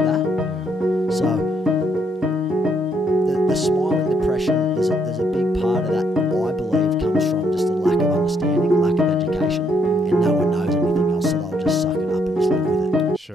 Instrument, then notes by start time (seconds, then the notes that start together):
upright piano
Already playing: D#3 D#4 D#5
0.24 F#3 F#4 A#4
0.38 D#3 D#4 D#5
0.66 F#3 F#4 A#4
0.80 F#3 F#4 A#4
1.08 F#3 F#4 A#4
1.23 D#3 D#4 D#5
1.37 F#3 F#4 A#4
1.66 D#3 D#4 D#5
1.80 F#3 F#4 A#4
1.94 F#3 F#4 A#4
2.22 D#3 D#4 D#5
2.50 F#3 F#4 G#4
2.64 D#3 D#4 D#5
2.92 F#3 F#4 G#4
3.07 F#3 F#4 G#4
3.34 F#3 F#4 G#4
3.48 D#3 D#4 D#5
3.62 F#3 F#4 G#4
3.91 D#3 D#4 D#5
4.05 F#3 F#4 G#4
4.19 F#3 F#4 G#4
4.47 D#3 D#4 D#5
4.76 F#3 F#4 A#4
4.90 D#3 D#4 D#5
5.19 F#3 F#4 A#4
5.33 F#3 F#4 A#4
5.60 F#3 F#4 A#4
5.74 D#3 D#4 D#5
5.88 F#3 F#4 A#4
6.16 D#3 D#4 D#5
6.30 F#3 F#4 A#4
6.44 F#3 F#4 A#4
6.72 D#3 D#4 D#5
7.01 F#3 F#4 A4
7.14 D#3 D#4 D#5
7.43 F#3 F#4 A4
7.57 F#3 F#4 A4
7.85 F3 F4 G#4
7.99 D3 D4 D5
8.14 F3 F4 G#4
8.42 D3 D4 D5
8.56 F3 F4 G#4
8.70 F3 F4 G#4
8.98 D#3 D#4 D#5
9.27 F#3 F#4 A#4
9.40 D#3 D#4 D#5
9.68 F#3 F#4 G#4
9.83 F#3 F#4 G#4
10.12 F3 F4 G#4
10.25 D3 D4 D5
10.40 F3 F4 G#4
10.67 D3 D4 D5
10.82 F3 F4 G#4
10.96 F3 F4 G#4
11.24 D#3 D#4 D#5
11.52 F#3 F#4 A#4
11.65 D#3 D#4 D#5
11.94 F#3 F#4 A#4
12.08 F#3 F#4 A#4
12.36 F#3 F#4 G#4
12.50 D#3 D#4 D#5
12.65 F#3 F#4 G#4
12.93 D#3 D#4 D#5
13.08 F#3 F#4 G#4